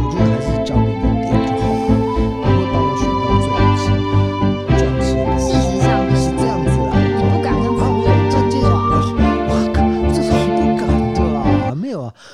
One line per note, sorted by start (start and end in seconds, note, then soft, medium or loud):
0.00 0.19 D4 soft
0.00 0.15 G#4 soft
0.00 0.14 B5 medium
0.17 0.27 A1 soft
0.17 0.27 A2 medium
0.17 0.45 C4 soft
0.17 3.53 C4 soft
0.17 0.44 E4 soft
0.17 2.44 A4 soft
0.17 2.40 A4 soft
0.17 0.75 E5 medium
0.47 0.56 A1 soft
0.47 0.55 A2 soft
0.47 0.56 C4 soft
0.47 0.55 E4 soft
0.75 0.83 A1 soft
0.75 0.83 A2 soft
0.75 0.83 C4 soft
0.75 0.84 E4 soft
0.75 0.82 A5 medium
0.94 1.13 G5 medium
1.03 1.12 A1 soft
1.03 1.13 A2 soft
1.03 1.11 C4 soft
1.03 1.11 E4 soft
1.14 1.32 F5 medium
1.31 1.40 A1 soft
1.31 1.41 A2 medium
1.31 1.58 C4 medium
1.31 1.58 E4 medium
1.31 1.88 G5 medium
1.60 1.69 A1 soft
1.60 1.69 A2 soft
1.60 1.68 C4 soft
1.60 1.68 E4 soft
1.88 1.96 A1 soft
1.88 1.97 A2 soft
1.88 1.96 C4 soft
1.88 1.97 E4 soft
1.88 2.07 A5 medium
2.07 2.26 B5 medium
2.16 2.26 A1 soft
2.16 2.25 A2 soft
2.16 2.24 C4 soft
2.16 2.24 E4 soft
2.28 2.45 A5 medium
2.43 2.54 G1 medium
2.43 2.53 G2 medium
2.43 2.71 C4 medium
2.43 6.90 G4 medium
2.43 2.71 G4 medium
2.43 4.70 D5 medium
2.43 4.47 B5 medium
2.73 2.81 G1 soft
2.73 2.81 G2 soft
2.73 2.81 C4 soft
2.73 2.81 G4 soft
3.01 3.10 G1 soft
3.01 3.09 G2 soft
3.01 3.10 C4 soft
3.01 3.09 G4 soft
3.29 3.39 G1 soft
3.29 3.38 G2 soft
3.29 3.37 C4 soft
3.29 3.37 G4 soft
3.56 3.66 G1 medium
3.56 3.66 G2 medium
3.56 4.51 D4 medium
3.56 3.83 D4 medium
3.56 3.82 G4 medium
3.84 3.95 G1 soft
3.84 3.93 G2 soft
3.84 3.93 D4 soft
3.84 3.92 G4 soft
4.12 4.22 G1 soft
4.12 4.21 G2 soft
4.12 4.21 D4 soft
4.12 4.20 G4 soft
4.41 4.51 G1 soft
4.41 4.49 G2 soft
4.41 4.49 D4 soft
4.41 4.49 G4 soft
4.68 4.78 C2 medium
4.68 5.50 C3 soft
4.68 4.78 C3 medium
4.68 6.89 C4 medium
4.68 4.95 E4 soft
4.68 4.96 G4 medium
4.68 6.90 C5 soft
4.68 5.25 E5 medium
4.98 5.06 C2 soft
4.98 5.06 C3 soft
4.98 5.06 E4 soft
4.98 5.06 G4 soft
5.24 5.34 C2 soft
5.24 5.33 C3 soft
5.24 5.34 E4 soft
5.24 5.34 G4 soft
5.24 5.44 A5 medium
5.46 5.64 G5 medium
5.53 5.61 C2 soft
5.53 5.61 C3 soft
5.53 5.61 E4 soft
5.53 5.62 G4 soft
5.64 5.82 F5 medium
5.80 5.90 C2 medium
5.80 5.89 C3 medium
5.80 6.08 E4 medium
5.80 6.08 G4 medium
5.80 6.37 G5 medium
6.09 6.18 C2 soft
6.09 6.18 C3 soft
6.09 6.17 E4 soft
6.09 6.18 G4 soft
6.36 6.46 C2 soft
6.36 6.47 C3 soft
6.36 6.46 E4 soft
6.36 6.47 G4 soft
6.36 6.92 A5 medium
6.65 6.74 C2 soft
6.65 6.74 C3 soft
6.65 6.73 E4 soft
6.65 6.75 G4 soft
6.93 7.02 G1 medium
6.93 7.02 G2 medium
6.93 9.14 A#3 medium
6.93 7.20 D4 soft
6.93 9.14 G4 medium
6.93 7.21 G4 medium
6.93 9.15 A#4 soft
6.93 7.49 G5 medium
7.22 7.31 G1 soft
7.22 7.30 G2 soft
7.22 7.30 D4 soft
7.22 7.32 G4 soft
7.48 7.59 G1 soft
7.48 7.58 G2 soft
7.48 7.58 D4 soft
7.48 7.60 G4 soft
7.48 7.68 C6 medium
7.70 7.88 A#5 medium
7.78 7.87 G1 soft
7.78 7.87 G2 soft
7.78 7.86 D4 soft
7.78 7.88 G4 soft
7.88 8.06 A5 medium
8.07 8.15 G1 medium
8.07 8.15 G2 medium
8.07 8.33 D4 medium
8.07 8.33 G4 medium
8.07 8.62 A#5 medium
8.34 8.42 G1 soft
8.34 8.43 G2 soft
8.34 8.42 D4 soft
8.34 8.43 G4 soft
8.62 8.71 G1 soft
8.62 8.71 G2 soft
8.62 8.70 D4 soft
8.62 8.71 G4 soft
8.62 9.17 D6 medium
8.91 8.99 G1 soft
8.91 8.99 G2 soft
8.91 8.99 D4 soft
8.91 8.99 G4 soft
9.17 9.26 D2 medium
9.17 9.27 D2 medium
9.17 11.44 A3 medium
9.17 9.45 D4 medium
9.17 11.40 F4 medium
9.17 9.45 F4 medium
9.17 11.40 A4 soft
9.17 9.73 D5 medium
9.47 9.55 D2 soft
9.47 9.56 D2 soft
9.47 9.55 D4 soft
9.47 9.57 F4 soft
9.75 9.83 D2 soft
9.75 9.84 D2 soft
9.75 9.83 D4 soft
9.75 9.85 F4 soft
9.75 9.94 G5 medium
9.96 10.14 F5 medium
10.03 10.11 D2 soft
10.03 10.12 D2 soft
10.03 10.11 D4 soft
10.03 10.12 F4 soft
10.13 10.32 E5 medium
10.31 10.39 D2 soft
10.31 10.40 D2 soft
10.31 10.58 D4 medium
10.31 10.57 F4 soft
10.31 10.88 F5 medium
10.59 10.68 D2 soft
10.59 10.68 D4 soft
10.59 10.67 F4 soft
10.88 10.96 D2 soft
10.88 10.96 D4 soft
10.88 10.96 F4 soft
10.88 11.31 G5 medium
11.16 11.25 D2 soft
11.16 11.24 D4 soft
11.16 11.24 F4 soft
11.33 11.46 F5 soft
11.44 11.53 G1 soft
11.44 11.52 G2 soft
11.44 11.70 C4 soft
11.44 11.70 D4 soft
11.44 11.70 G4 soft
11.44 11.70 C5 soft
11.44 11.70 G5 medium